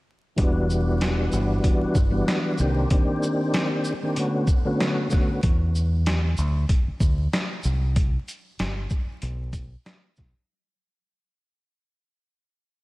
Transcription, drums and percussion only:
0.38 kick, closed hi-hat
0.70 shaker
1.01 snare, closed hi-hat
1.32 shaker
1.64 kick, closed hi-hat
1.95 kick, shaker
2.28 snare, closed hi-hat
2.58 shaker
2.90 kick, closed hi-hat
3.23 shaker
3.54 snare, closed hi-hat
3.84 shaker
4.16 closed hi-hat
4.47 kick, shaker
4.80 snare, closed hi-hat
5.10 kick, snare, shaker
5.43 kick, closed hi-hat
5.75 shaker
6.06 snare, closed hi-hat
6.37 shaker
6.69 kick, closed hi-hat
7.00 kick, shaker
7.33 snare, closed hi-hat
7.63 shaker
7.96 kick, closed hi-hat
8.28 closed hi-hat, shaker
8.59 snare, closed hi-hat
8.90 kick, shaker
9.22 closed hi-hat
9.53 kick, closed hi-hat, shaker
9.86 snare, closed hi-hat
10.16 kick, snare, shaker

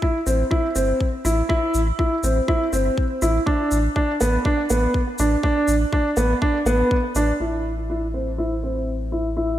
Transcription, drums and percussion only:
0.02 kick
0.27 shaker
0.51 kick
0.76 shaker
1.00 kick
1.25 shaker
1.50 kick
1.74 shaker
1.99 kick
2.24 shaker
2.48 kick
2.73 shaker
2.98 kick
3.22 shaker
3.47 kick
3.71 shaker
3.96 kick
4.21 shaker
4.45 kick
4.70 shaker
4.94 kick
5.19 shaker
5.43 kick
5.68 shaker
5.93 kick
6.17 shaker
6.42 kick
6.66 shaker
6.91 kick
7.15 shaker

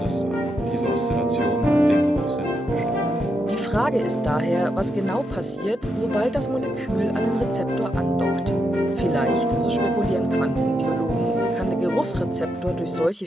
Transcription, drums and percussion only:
0.05 concert bass drum, snare
0.31 snare
0.44 snare
0.57 concert bass drum, snare
1.10 concert bass drum, snare
1.37 snare
1.50 snare
1.63 concert bass drum, snare, crash
1.89 snare
2.02 snare
2.16 concert bass drum, snare
2.42 snare
2.55 snare
2.68 concert bass drum, snare
3.20 concert bass drum, snare
3.46 snare
3.60 snare
3.73 concert bass drum, snare
3.99 snare
4.12 snare
4.26 concert bass drum, snare
4.52 snare
4.65 snare
4.78 concert bass drum, snare
5.31 concert bass drum, snare
5.83 concert bass drum, snare, crash
6.10 snare
6.23 snare
6.36 concert bass drum, snare
6.62 snare
6.75 snare
6.88 concert bass drum, snare
7.41 concert bass drum, snare
7.67 snare
7.80 snare
7.93 concert bass drum, snare
8.20 snare
8.33 snare
8.46 concert bass drum, snare
8.73 snare
8.86 snare
8.99 concert bass drum, snare
9.51 concert bass drum, snare
9.78 snare
9.91 snare
10.04 concert bass drum, snare, crash
10.30 snare
10.43 snare
10.56 concert bass drum, snare
10.83 snare
10.95 snare
11.09 concert bass drum, snare
11.62 concert bass drum, snare
11.88 snare
12.01 snare
12.14 concert bass drum, snare
12.41 snare
12.54 snare
12.67 concert bass drum, snare
12.93 snare

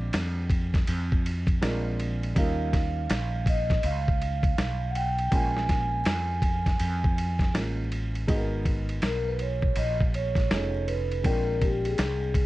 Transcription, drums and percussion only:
0.13 snare, hi-hat pedal, ride
0.50 kick, ride
0.74 kick, snare, ride
0.87 ride
1.12 kick
1.26 ride
1.47 kick, ride
1.62 snare, hi-hat pedal, ride
2.00 ride
2.23 ride
2.36 kick, ride
2.73 kick, snare, ride
3.10 snare, hi-hat pedal, ride
3.46 kick, ride
3.70 kick, snare, ride
3.83 ride
4.08 kick
4.22 ride
4.43 kick, ride
4.58 snare, hi-hat pedal, ride
4.95 ride
5.18 ride
5.32 kick, ride
5.57 snare
5.69 kick, snare, ride
6.05 snare, hi-hat pedal, ride
6.42 kick, ride
6.66 kick, snare, ride
6.80 ride
7.04 kick
7.18 ride
7.39 kick, snare, ride
7.55 snare, hi-hat pedal, ride
7.92 ride
8.15 ride
8.28 kick, ride
8.65 kick, ride
8.89 ride
9.02 snare, hi-hat pedal, ride
9.39 ride
9.62 kick
9.76 ride
10.00 kick
10.14 ride
10.35 kick, snare, ride
10.51 snare, hi-hat pedal, ride
10.88 ride
11.12 ride
11.24 kick, ride
11.61 kick, ride
11.85 ride
11.98 snare, hi-hat pedal, ride
12.34 kick, ride

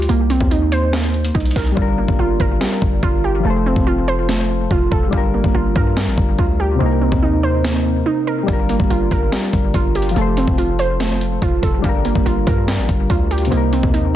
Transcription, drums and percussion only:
0.02 closed hi-hat
0.09 closed hi-hat
0.30 closed hi-hat
0.41 kick
0.51 closed hi-hat
0.72 closed hi-hat
0.93 snare, closed hi-hat
1.04 closed hi-hat
1.14 closed hi-hat
1.25 closed hi-hat
1.35 kick, closed hi-hat
1.40 closed hi-hat
1.46 closed hi-hat
1.51 closed hi-hat
1.56 kick, snare, closed hi-hat, open hi-hat
1.67 closed hi-hat
1.77 kick
2.08 kick
2.40 kick
2.61 snare
2.82 kick
3.03 kick
3.76 kick
4.29 snare
4.71 kick
4.92 kick
5.13 kick
5.44 kick
5.76 kick
5.97 snare
6.18 kick
6.39 kick
7.12 kick
7.65 snare
8.48 kick, closed hi-hat
8.69 closed hi-hat
8.80 kick
8.90 closed hi-hat
9.11 kick, closed hi-hat
9.32 snare, closed hi-hat
9.53 kick, closed hi-hat
9.74 kick, closed hi-hat
9.95 closed hi-hat
10.02 closed hi-hat
10.09 closed hi-hat
10.16 closed hi-hat
10.37 closed hi-hat
10.48 kick
10.58 closed hi-hat
10.79 closed hi-hat
11.00 snare, closed hi-hat
11.21 closed hi-hat
11.42 kick, closed hi-hat
11.63 kick, closed hi-hat
11.84 kick, closed hi-hat
12.05 closed hi-hat
12.15 kick
12.26 closed hi-hat
12.47 kick, closed hi-hat
12.68 snare, closed hi-hat
12.89 kick, closed hi-hat
13.10 kick, closed hi-hat
13.31 closed hi-hat
13.38 closed hi-hat
13.45 closed hi-hat
13.52 closed hi-hat
13.73 closed hi-hat
13.83 kick
13.94 closed hi-hat

